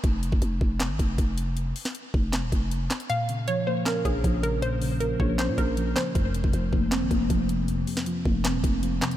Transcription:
<<
  \new Staff \with { instrumentName = "Synth pluck" } { \time 4/4 \key bes \minor \tempo 4 = 157 r1 | r1 | f''4 des''8 c''8 bes'8 aes'4 bes'8 | c''4 bes'8 des''8 c''8 bes'4 c''8 |
r1 | r1 | }
  \new Staff \with { instrumentName = "Synth keys" } { \clef bass \time 4/4 \key bes \minor r1 | r1 | bes,8 des8 f8 bes8 des'8 bes8 f8 des8 | bes,8 des8 f8 bes8 des'8 bes8 f8 des8 |
f,8 c8 f8 bes8 c'8 bes8 f8 c8 | f,8 c8 f8 bes8 c'8 bes8 f8 c8 | }
  \new Staff \with { instrumentName = "808-style bass" } { \clef bass \time 4/4 \key bes \minor f,,8. f,,16 f,,8 f,,8. aes,,16 f,,8 f,,4~ | f,,8 r4 f,,8. ees,,16 f,,4 r8 | r2 r8 bes,,8 bes,,4~ | bes,,4. bes,,8. bes,16 bes,,4 r8 |
f,,8. f,,16 f,,8 f,,8. aes,,16 f,,8 f,,4~ | f,,8 r4 f,,8. ees,,16 f,,4 r8 | }
  \new DrumStaff \with { instrumentName = "Drums" } \drummode { \time 4/4 <hh bd>8 hh16 bd16 hh8 bd8 <hc hh sn>8 <hh bd>8 <hh bd>8 hh8 | hh8 hho16 sn16 hh8 bd8 <hc hh sn>8 <hh bd>8 hh8 <hc hh sn>16 hh16 | hh8 hh8 hh4 <hc hh sn>8 <hh bd>8 <hh bd>8 hh8 | hh8 hho8 hh8 bd8 <hc hh sn>8 <hh bd>8 hh8 <hc hh sn>8 |
<hh bd>8 hh16 bd16 hh8 bd8 <hc hh sn>8 <hh bd>8 <hh bd>8 hh8 | hh8 hho16 sn16 hh8 bd8 <hc hh sn>8 <hh bd>8 hh8 <hc hh sn>16 hh16 | }
>>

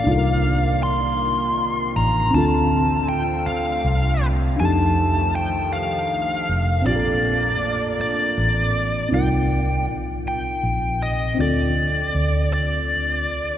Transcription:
<<
  \new Staff \with { instrumentName = "Lead electric guitar" } { \time 6/8 \key c \dorian \tempo 4. = 53 f''4 c'''4. bes''8 | a''4 g''8 f''4 r8 | a''4 g''8 f''4. | d''4. d''4. |
g''4 r8 g''4 ees''8 | d''4. d''4. | }
  \new Staff \with { instrumentName = "FM electric piano" } { \time 6/8 \key c \dorian <d' ees' f' a' bes'>2. | <c' d' f' a'>2. | <d' ees' g' a'>2. | <c' d' f' g' a'>2. |
<c' ees' f' bes'>2. | <c' d' f' a'>2. | }
  \new Staff \with { instrumentName = "Analog synth pad" } { \time 6/8 \key c \dorian << { <f' d''>2.~ | <f' d''>2. | ees2. | d'2. |
r2. | r2. | } \\ { <c ees bes>2. | <d a c'>2. | f2. | bes2. |
r2. | r2. | } >> }
  \new Staff \with { instrumentName = "Fingered electric bass" } { \clef bass \time 6/8 \key c \dorian c,2~ c,8 a,,8 | d,4. r8 c,4 | f,2~ f,8 f,,8 | bes,,4. r8 a,,4 |
c,4 bes,,8 r8 bes,,4 | d,4 d,4. c,8 | }
>>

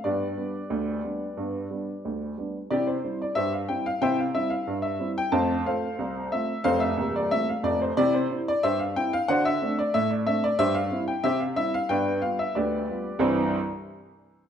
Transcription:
<<
  \new Staff \with { instrumentName = "Upright piano" } { \time 2/4 \key c \major \tempo 4 = 91 <g' b' d''>2~ | <g' b' d''>4. r8 | <g' d''>16 c''8 d''16 <g' c'' e''>16 f''16 g''16 f''16 | <c'' e'' g''>16 f''16 e''16 f''8 e''8 g''16 |
<c'' f'' a''>8 <a' c'' f''>4 e''8 | <a' c'' f''>16 e''8 d''16 e''16 f''16 d''16 c''16 | <g' d''>16 c''8 d''16 <g' c'' e''>16 f''16 g''16 f''16 | <c'' d'' fis''>16 e''8 d''16 e''16 d''16 e''16 d''16 |
<g' c'' e''>16 f''8 g''16 <g' c'' e''>16 f''16 e''16 f''16 | <b' d'' g''>8 f''16 e''16 <g' b' d''>4 | <c, g, e g c' e' c''>8 r4. | }
  \new Staff \with { instrumentName = "Upright piano" } { \time 2/4 \key c \major <g, b>8 <g b d'>8 d,8 <g b d'>8 | <g, b>8 <g b d'>8 d,8 <g b d'>8 | <c e'>8 <g c' e'>8 g,8 <g c' e'>8 | <c e'>8 <g c' e'>8 g,8 <g c' e'>8 |
<f, a>8 <a c' f'>8 c,8 <a c' f'>8 | <f,, f,>8 <c,, c,>8 <a c' f'>8 <f,, f,>8 | <c e'>8 <c' e'>8 g,8 <c' e'>8 | <d fis'>8 <a c' d'>8 a,8 <a c' d'>8 |
g,8 <g c' e'>8 c8 <g c' e'>8 | <g, b>8 <g b f'>8 d,8 <g b f'>8 | r2 | }
>>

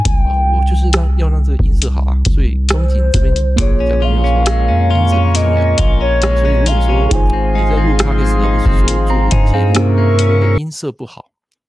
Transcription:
<<
  \new Staff \with { instrumentName = "Analog synth pad" } { \time 4/4 \key c \phrygian \tempo 4 = 68 r1 | <bes' aes'' des'''>1 | <aes' f'' c'''>2. <bes' e'' des'''>4 | }
  \new Staff \with { instrumentName = "Soft synth lead" } { \time 4/4 \key c \phrygian g''4. r4. c''4 | des''8 f''4. ees''8. des''8. f''8 | aes''4 r2 bes'4 | }
  \new Staff \with { instrumentName = "Synth keys" } { \time 4/4 \key c \phrygian << { r1 | r1 | r2 r16 bes''16 <c'' aes''>16 <aes' f''>8 r8. | } \\ { r1 | <bes f' aes' des''>1 | <ees' f' aes' c''>2. <bes des' e' c''>4 | } >> }
  \new Staff \with { instrumentName = "Clean electric guitar" } { \time 4/4 \key c \phrygian r1 | bes,16 des'16 f'16 des'16 aes16 des'16 f'16 des'16 bes,16 des'16 f'16 des'16 aes16 des'16 f'16 des'16 | r16 c'16 ees'16 c'16 f16 c'16 ees'16 c'8 c'16 ees'16 c'16 c16 bes16 des'16 bes16 | }
  \new Staff \with { instrumentName = "808-style bass" } { \clef bass \time 4/4 \key c \phrygian c,4.~ c,16 c,8. c,4 c,8 | bes,,4~ bes,,16 f,4~ f,16 bes,,4. | aes,,4.~ aes,,16 aes,,8. g,4. | }
  \new DrumStaff \with { instrumentName = "Drums" } \drummode { \time 4/4 <hh bd>4 <hh ss>8. bd16 hh8 <hh bd>8 <hh ss>8 <hh bd>16 hh16 | <hh bd>4 <hh ss>4 hh8 <hh bd>8 <hh ss>8 hh8 | <hh bd>4 <hh ss>8. bd16 hh8 <hh bd>8 <hh ss>8 hh8 | }
>>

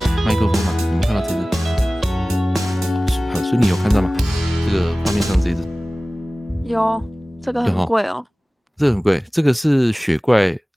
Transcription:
<<
  \new Staff \with { instrumentName = "Clean electric guitar" } { \time 4/4 \key e \major \tempo 4 = 105 b'16 gis'16 b'8 r4 e''4 cis''16 e''8. | cis''2 r2 | r1 | r1 | }
  \new Staff \with { instrumentName = "Steel-string acoustic guitar" } { \time 4/4 \key e \major <e, e gis b e' gis'>8 <gis b e' gis'>8 <e, e gis b e' gis'>8 <gis b e' gis'>8 <gis b e' gis'>8 <gis b e' gis'>8 <e, e gis b e' gis'>8 <gis b e' gis'>8 | <fis cis' fis' a'>8 <cis' fis' a'>8 <fis cis' fis' a'>8 <cis' fis' a'>8 <fis cis' fis' a'>8 <cis' fis' a'>8 <fis cis' fis' a'>8 <cis' fis' a'>8 | <e, e gis b e' gis'>1~ | <e, e gis b e' gis'>1 | }
  \new Staff \with { instrumentName = "Picked electric bass" } { \clef bass \time 4/4 \key e \major e,8 e,2 r8 e,8 r8 | fis,8 fis,2 r8 fis,8 r8 | e,,1~ | e,,1 | }
  \new DrumStaff \with { instrumentName = "Drums" } \drummode { \time 4/4 <hh bd>8 hh8 <hh sn>8 hh8 <hh bd>8 hh8 <hh sn>8 <hh bd>8 | <hh bd>8 hh8 <hh sn>8 hh8 <hh bd>8 hh8 <hh sn>8 <hh bd>8 | <cymc bd>4 r8 sn16 sn16 bd4 r4 | r4 r4 r4 r4 | }
>>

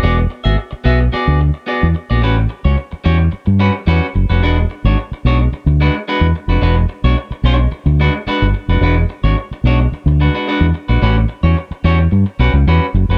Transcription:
<<
  \new Staff \with { instrumentName = "Clean electric guitar" } { \time 4/4 \key e \mixolydian \tempo 4 = 109 <b fis' gis' d''>16 r8 <b fis' gis' e''>16 r8 <b fis' gis' e''>16 r16 <b fis' gis' d''>8 r8 <b fis' gis' d''>16 r8 <b fis' gis' d''>16 | <g cis' fis' b'>16 r8 <g cis' fis' cis''>16 r8 <g cis' fis' cis''>16 r8. <g cis' fis' b'>16 r16 <g cis' fis' b'>16 r8 <g cis' fis' b'>16 | <gis d' fis' b'>16 r8 <gis d' fis' cis''>16 r8 <gis d' fis' cis''>16 r8. <gis d' fis' b'>16 r16 <gis d' fis' b'>16 r8 <gis d' fis' b'>16 | <gis d' fis' b'>16 r8 <gis d' fis' cis''>16 r8 <gis d' fis' cis''>16 r8. <gis d' fis' b'>16 r16 <gis d' fis' b'>16 r8 <gis d' fis' b'>16 |
<gis d' fis' b'>16 r8 <gis d' fis' cis''>16 r8 <gis d' fis' cis''>16 r8. <gis d' fis' b'>16 <gis d' fis' b'>16 <gis d' fis' b'>16 r8 <gis d' fis' b'>16 | <g cis' fis' b'>16 r8 <g cis' fis' cis''>16 r8 <g cis' fis' cis''>16 r8. <g cis' fis' b'>16 r16 <g cis' fis' b'>16 r8 <g cis' fis' b'>16 | }
  \new Staff \with { instrumentName = "Fingered electric bass" } { \clef bass \time 4/4 \key e \mixolydian e,,8 r16 gis,,16 r8 b,,8 r16 d,8 r8 e,16 r16 ais,,16 | a,,8 r16 cis,16 r8 e,8 r16 g,8 r16 e,16 r16 fis,,16 f,,16 | e,,8 r16 gis,,16 r8 b,,8 r16 d,8 r8 e,16 r16 f,,16 | e,,8 r16 b,,16 r8 b,,8 r16 d,8 r8 g,,16 r16 f,,16 |
e,,8 r16 gis,,16 r8 b,,8 r16 d,8 r8 e,16 r16 ais,,16 | a,,8 r16 e,16 r8 e,8 g,16 r16 b,,16 cis,16 e,16 r16 fis,,16 f,,16 | }
>>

